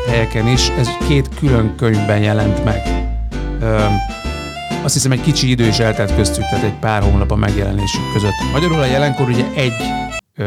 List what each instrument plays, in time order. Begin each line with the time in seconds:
Already playing: fiddle B4
0.07 upright bass A1, steel-string acoustic guitar C3 F3 C4 F4 A4, fiddle A4, snare, hi-hat pedal
0.39 fiddle G4, snare
0.54 upright bass B1, steel-string acoustic guitar C3 F3 C4 F4 A4, fiddle A4, brush sweep, snare
0.86 fiddle F4
1.00 upright bass C2, steel-string acoustic guitar C3 F3 C4 F4 A4, snare, hi-hat pedal
1.32 snare
1.47 upright bass D2, steel-string acoustic guitar D3 F3 C4 D4 A4, brush sweep, snare
1.93 steel-string acoustic guitar D3 F3 C4 D4 A4, fiddle F5, snare, hi-hat pedal
2.24 fiddle D5, snare
2.39 upright bass B1, steel-string acoustic guitar D3 F3 C4 D4 A4, brush sweep, snare
2.54 snare
2.70 fiddle F5, snare
2.85 upright bass A1, steel-string acoustic guitar D3 F3 C4 D4 A4, snare, hi-hat pedal
3.31 upright bass G1, steel-string acoustic guitar D3 F3 B3 D4 G4, brush sweep, snare
3.78 steel-string acoustic guitar D3 F3 B3 D4 G4, fiddle G5, snare, hi-hat pedal
4.09 fiddle E5, snare
4.24 upright bass D2, steel-string acoustic guitar D3 F3 B3 D4 G4, brush sweep, snare
4.56 fiddle F5
4.70 steel-string acoustic guitar D3 F3 B3 D4 G4, snare, hi-hat pedal
5.01 snare
5.17 upright bass G1, steel-string acoustic guitar D3 F3 B3 D4 G4, brush sweep, snare
5.62 steel-string acoustic guitar D3 F3 B3 D4 G4, fiddle F5, snare, hi-hat pedal
5.94 fiddle D5, snare
6.08 upright bass D2, steel-string acoustic guitar D3 F3 B3 D4 G4, brush sweep, snare
6.41 fiddle G5
6.55 steel-string acoustic guitar D3 F3 B3 D4 G4, snare, hi-hat pedal
7.01 upright bass C2, steel-string acoustic guitar C3 G3 B3 E4 G4, brush sweep, snare
7.48 upright bass A1, steel-string acoustic guitar C3 G3 B3 E4 G4, snare, hi-hat pedal
7.78 fiddle A#5, snare
7.94 upright bass B1, steel-string acoustic guitar C3 G3 B3 E4 G4, fiddle B5, brush sweep, snare
8.25 fiddle A5
8.40 upright bass C2, steel-string acoustic guitar C3 G3 B3 E4 G4, fiddle B5, snare, hi-hat pedal
8.57 fiddle C6
8.71 fiddle G5, snare
8.86 upright bass D2, steel-string acoustic guitar D3 A3 C4 F#4 A4, fiddle F#5, brush sweep, snare
9.18 fiddle A4
9.33 steel-string acoustic guitar D3 A3 C4 F#4 A4, fiddle C5, snare, hi-hat pedal
9.64 fiddle E5, snare
9.79 upright bass A1, steel-string acoustic guitar D3 A3 C4 F#4 A4, fiddle F#5, brush sweep, snare
10.10 fiddle E5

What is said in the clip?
helyeken is, ez két külön könyvben jelent meg. Azt hiszem egy kicsi idő is eltelt köztük, tehát egy pár hónap a megjelenésük között. Magyarul a jelenkor ugye egy